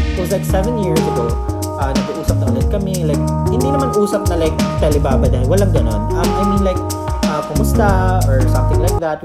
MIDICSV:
0, 0, Header, 1, 5, 480
1, 0, Start_track
1, 0, Key_signature, -6, "minor"
1, 0, Tempo, 659341
1, 1899, Time_signature, 4, 2, 24, 8
1, 6542, End_track
2, 0, Start_track
2, 0, Title_t, "Handpan"
2, 0, Program_c, 0, 114
2, 360, Note_on_c, 0, 63, 92
2, 417, Note_off_c, 0, 63, 0
2, 598, Note_on_c, 0, 66, 72
2, 689, Note_off_c, 0, 66, 0
2, 698, Note_on_c, 0, 68, 94
2, 779, Note_off_c, 0, 68, 0
2, 1078, Note_on_c, 0, 63, 85
2, 1169, Note_off_c, 0, 63, 0
2, 1179, Note_on_c, 0, 63, 70
2, 1312, Note_off_c, 0, 63, 0
2, 1420, Note_on_c, 0, 75, 70
2, 1500, Note_off_c, 0, 75, 0
2, 1662, Note_on_c, 0, 61, 70
2, 1794, Note_off_c, 0, 61, 0
2, 1799, Note_on_c, 0, 58, 96
2, 2265, Note_off_c, 0, 58, 0
2, 2280, Note_on_c, 0, 63, 97
2, 2337, Note_off_c, 0, 63, 0
2, 2521, Note_on_c, 0, 66, 73
2, 2610, Note_off_c, 0, 66, 0
2, 2620, Note_on_c, 0, 68, 91
2, 2700, Note_off_c, 0, 68, 0
2, 3000, Note_on_c, 0, 63, 86
2, 3090, Note_off_c, 0, 63, 0
2, 3100, Note_on_c, 0, 63, 74
2, 3233, Note_off_c, 0, 63, 0
2, 3338, Note_on_c, 0, 75, 74
2, 3419, Note_off_c, 0, 75, 0
2, 3578, Note_on_c, 0, 61, 71
2, 3712, Note_off_c, 0, 61, 0
2, 3717, Note_on_c, 0, 58, 93
2, 3818, Note_off_c, 0, 58, 0
2, 4199, Note_on_c, 0, 63, 96
2, 4256, Note_off_c, 0, 63, 0
2, 4440, Note_on_c, 0, 66, 74
2, 4530, Note_off_c, 0, 66, 0
2, 4538, Note_on_c, 0, 68, 96
2, 4619, Note_off_c, 0, 68, 0
2, 4920, Note_on_c, 0, 63, 87
2, 5010, Note_off_c, 0, 63, 0
2, 5021, Note_on_c, 0, 63, 76
2, 5153, Note_off_c, 0, 63, 0
2, 5263, Note_on_c, 0, 75, 75
2, 5341, Note_off_c, 0, 75, 0
2, 5504, Note_on_c, 0, 61, 70
2, 5635, Note_off_c, 0, 61, 0
2, 5642, Note_on_c, 0, 58, 99
2, 6107, Note_off_c, 0, 58, 0
2, 6121, Note_on_c, 0, 63, 93
2, 6177, Note_off_c, 0, 63, 0
2, 6360, Note_on_c, 0, 66, 67
2, 6450, Note_off_c, 0, 66, 0
2, 6460, Note_on_c, 0, 68, 95
2, 6540, Note_off_c, 0, 68, 0
2, 6542, End_track
3, 0, Start_track
3, 0, Title_t, "Upright bass"
3, 0, Program_c, 1, 32
3, 0, Note_on_c, 1, 39, 91
3, 904, Note_off_c, 1, 39, 0
3, 1658, Note_on_c, 1, 44, 89
3, 1854, Note_off_c, 1, 44, 0
3, 1899, Note_on_c, 1, 39, 93
3, 2823, Note_off_c, 1, 39, 0
3, 3241, Note_on_c, 1, 39, 85
3, 3670, Note_off_c, 1, 39, 0
3, 3719, Note_on_c, 1, 37, 74
3, 3797, Note_off_c, 1, 37, 0
3, 3818, Note_on_c, 1, 32, 98
3, 4743, Note_off_c, 1, 32, 0
3, 5500, Note_on_c, 1, 37, 93
3, 5695, Note_off_c, 1, 37, 0
3, 5740, Note_on_c, 1, 32, 102
3, 6542, Note_off_c, 1, 32, 0
3, 6542, End_track
4, 0, Start_track
4, 0, Title_t, "Darbuka"
4, 113, Note_on_c, 9, 62, 37
4, 185, Note_off_c, 9, 62, 0
4, 361, Note_on_c, 9, 63, 60
4, 433, Note_off_c, 9, 63, 0
4, 700, Note_on_c, 9, 63, 57
4, 773, Note_off_c, 9, 63, 0
4, 844, Note_on_c, 9, 62, 69
4, 916, Note_off_c, 9, 62, 0
4, 1079, Note_on_c, 9, 64, 76
4, 1152, Note_off_c, 9, 64, 0
4, 1323, Note_on_c, 9, 62, 62
4, 1324, Note_on_c, 9, 63, 70
4, 1396, Note_off_c, 9, 62, 0
4, 1397, Note_off_c, 9, 63, 0
4, 1797, Note_on_c, 9, 64, 83
4, 1802, Note_on_c, 9, 62, 46
4, 1870, Note_off_c, 9, 64, 0
4, 1875, Note_off_c, 9, 62, 0
4, 2284, Note_on_c, 9, 63, 57
4, 2357, Note_off_c, 9, 63, 0
4, 2517, Note_on_c, 9, 64, 80
4, 2590, Note_off_c, 9, 64, 0
4, 2757, Note_on_c, 9, 62, 63
4, 2830, Note_off_c, 9, 62, 0
4, 2997, Note_on_c, 9, 63, 36
4, 3070, Note_off_c, 9, 63, 0
4, 3103, Note_on_c, 9, 64, 78
4, 3176, Note_off_c, 9, 64, 0
4, 3234, Note_on_c, 9, 63, 69
4, 3307, Note_off_c, 9, 63, 0
4, 3577, Note_on_c, 9, 64, 81
4, 3649, Note_off_c, 9, 64, 0
4, 3959, Note_on_c, 9, 62, 34
4, 4032, Note_off_c, 9, 62, 0
4, 4190, Note_on_c, 9, 63, 64
4, 4263, Note_off_c, 9, 63, 0
4, 4531, Note_on_c, 9, 63, 52
4, 4604, Note_off_c, 9, 63, 0
4, 4672, Note_on_c, 9, 62, 65
4, 4745, Note_off_c, 9, 62, 0
4, 4914, Note_on_c, 9, 64, 75
4, 4986, Note_off_c, 9, 64, 0
4, 5152, Note_on_c, 9, 63, 74
4, 5157, Note_on_c, 9, 62, 57
4, 5225, Note_off_c, 9, 63, 0
4, 5230, Note_off_c, 9, 62, 0
4, 5636, Note_on_c, 9, 62, 43
4, 5636, Note_on_c, 9, 64, 86
4, 5708, Note_off_c, 9, 62, 0
4, 5708, Note_off_c, 9, 64, 0
4, 5870, Note_on_c, 9, 62, 31
4, 5943, Note_off_c, 9, 62, 0
4, 6115, Note_on_c, 9, 63, 63
4, 6188, Note_off_c, 9, 63, 0
4, 6354, Note_on_c, 9, 64, 90
4, 6427, Note_off_c, 9, 64, 0
4, 6542, End_track
5, 0, Start_track
5, 0, Title_t, "Drums"
5, 122, Note_on_c, 9, 82, 19
5, 194, Note_off_c, 9, 82, 0
5, 220, Note_on_c, 9, 82, 69
5, 293, Note_off_c, 9, 82, 0
5, 360, Note_on_c, 9, 36, 98
5, 362, Note_on_c, 9, 82, 29
5, 432, Note_off_c, 9, 36, 0
5, 434, Note_off_c, 9, 82, 0
5, 463, Note_on_c, 9, 82, 41
5, 536, Note_off_c, 9, 82, 0
5, 603, Note_on_c, 9, 82, 20
5, 676, Note_off_c, 9, 82, 0
5, 702, Note_on_c, 9, 38, 77
5, 703, Note_on_c, 9, 82, 70
5, 775, Note_off_c, 9, 38, 0
5, 776, Note_off_c, 9, 82, 0
5, 843, Note_on_c, 9, 82, 28
5, 916, Note_off_c, 9, 82, 0
5, 939, Note_on_c, 9, 36, 89
5, 944, Note_on_c, 9, 82, 39
5, 1012, Note_off_c, 9, 36, 0
5, 1017, Note_off_c, 9, 82, 0
5, 1085, Note_on_c, 9, 82, 22
5, 1158, Note_off_c, 9, 82, 0
5, 1184, Note_on_c, 9, 82, 70
5, 1257, Note_off_c, 9, 82, 0
5, 1319, Note_on_c, 9, 36, 59
5, 1325, Note_on_c, 9, 82, 30
5, 1392, Note_off_c, 9, 36, 0
5, 1398, Note_off_c, 9, 82, 0
5, 1422, Note_on_c, 9, 38, 78
5, 1424, Note_on_c, 9, 82, 39
5, 1495, Note_off_c, 9, 38, 0
5, 1496, Note_off_c, 9, 82, 0
5, 1563, Note_on_c, 9, 82, 21
5, 1636, Note_off_c, 9, 82, 0
5, 1662, Note_on_c, 9, 82, 66
5, 1735, Note_off_c, 9, 82, 0
5, 1802, Note_on_c, 9, 82, 30
5, 1875, Note_off_c, 9, 82, 0
5, 1898, Note_on_c, 9, 36, 114
5, 1900, Note_on_c, 9, 82, 41
5, 1971, Note_off_c, 9, 36, 0
5, 1973, Note_off_c, 9, 82, 0
5, 2042, Note_on_c, 9, 82, 20
5, 2115, Note_off_c, 9, 82, 0
5, 2142, Note_on_c, 9, 82, 77
5, 2215, Note_off_c, 9, 82, 0
5, 2285, Note_on_c, 9, 82, 33
5, 2358, Note_off_c, 9, 82, 0
5, 2386, Note_on_c, 9, 82, 41
5, 2458, Note_off_c, 9, 82, 0
5, 2526, Note_on_c, 9, 82, 23
5, 2598, Note_off_c, 9, 82, 0
5, 2625, Note_on_c, 9, 82, 75
5, 2698, Note_off_c, 9, 82, 0
5, 2765, Note_on_c, 9, 82, 32
5, 2838, Note_off_c, 9, 82, 0
5, 2864, Note_on_c, 9, 82, 42
5, 2936, Note_off_c, 9, 82, 0
5, 3005, Note_on_c, 9, 82, 23
5, 3078, Note_off_c, 9, 82, 0
5, 3097, Note_on_c, 9, 36, 61
5, 3102, Note_on_c, 9, 82, 77
5, 3170, Note_off_c, 9, 36, 0
5, 3175, Note_off_c, 9, 82, 0
5, 3245, Note_on_c, 9, 82, 34
5, 3318, Note_off_c, 9, 82, 0
5, 3344, Note_on_c, 9, 38, 80
5, 3345, Note_on_c, 9, 82, 45
5, 3417, Note_off_c, 9, 38, 0
5, 3418, Note_off_c, 9, 82, 0
5, 3478, Note_on_c, 9, 36, 102
5, 3483, Note_on_c, 9, 82, 22
5, 3551, Note_off_c, 9, 36, 0
5, 3556, Note_off_c, 9, 82, 0
5, 3577, Note_on_c, 9, 36, 94
5, 3580, Note_on_c, 9, 82, 70
5, 3650, Note_off_c, 9, 36, 0
5, 3653, Note_off_c, 9, 82, 0
5, 3722, Note_on_c, 9, 82, 30
5, 3795, Note_off_c, 9, 82, 0
5, 3817, Note_on_c, 9, 36, 110
5, 3822, Note_on_c, 9, 82, 44
5, 3890, Note_off_c, 9, 36, 0
5, 3895, Note_off_c, 9, 82, 0
5, 3960, Note_on_c, 9, 82, 19
5, 4033, Note_off_c, 9, 82, 0
5, 4060, Note_on_c, 9, 82, 75
5, 4133, Note_off_c, 9, 82, 0
5, 4197, Note_on_c, 9, 36, 109
5, 4202, Note_on_c, 9, 82, 33
5, 4270, Note_off_c, 9, 36, 0
5, 4275, Note_off_c, 9, 82, 0
5, 4302, Note_on_c, 9, 82, 41
5, 4375, Note_off_c, 9, 82, 0
5, 4445, Note_on_c, 9, 82, 21
5, 4517, Note_off_c, 9, 82, 0
5, 4541, Note_on_c, 9, 38, 79
5, 4543, Note_on_c, 9, 82, 77
5, 4614, Note_off_c, 9, 38, 0
5, 4616, Note_off_c, 9, 82, 0
5, 4683, Note_on_c, 9, 82, 31
5, 4756, Note_off_c, 9, 82, 0
5, 4776, Note_on_c, 9, 36, 92
5, 4784, Note_on_c, 9, 82, 44
5, 4849, Note_off_c, 9, 36, 0
5, 4857, Note_off_c, 9, 82, 0
5, 4924, Note_on_c, 9, 82, 24
5, 4996, Note_off_c, 9, 82, 0
5, 5025, Note_on_c, 9, 82, 83
5, 5098, Note_off_c, 9, 82, 0
5, 5157, Note_on_c, 9, 36, 62
5, 5166, Note_on_c, 9, 82, 35
5, 5230, Note_off_c, 9, 36, 0
5, 5239, Note_off_c, 9, 82, 0
5, 5263, Note_on_c, 9, 38, 75
5, 5264, Note_on_c, 9, 82, 44
5, 5336, Note_off_c, 9, 38, 0
5, 5337, Note_off_c, 9, 82, 0
5, 5406, Note_on_c, 9, 82, 22
5, 5478, Note_off_c, 9, 82, 0
5, 5502, Note_on_c, 9, 82, 73
5, 5575, Note_off_c, 9, 82, 0
5, 5643, Note_on_c, 9, 82, 31
5, 5716, Note_off_c, 9, 82, 0
5, 5738, Note_on_c, 9, 36, 110
5, 5743, Note_on_c, 9, 82, 43
5, 5811, Note_off_c, 9, 36, 0
5, 5815, Note_off_c, 9, 82, 0
5, 5884, Note_on_c, 9, 82, 21
5, 5957, Note_off_c, 9, 82, 0
5, 5980, Note_on_c, 9, 82, 74
5, 6053, Note_off_c, 9, 82, 0
5, 6122, Note_on_c, 9, 82, 31
5, 6195, Note_off_c, 9, 82, 0
5, 6223, Note_on_c, 9, 82, 40
5, 6296, Note_off_c, 9, 82, 0
5, 6364, Note_on_c, 9, 82, 22
5, 6437, Note_off_c, 9, 82, 0
5, 6464, Note_on_c, 9, 82, 80
5, 6536, Note_off_c, 9, 82, 0
5, 6542, End_track
0, 0, End_of_file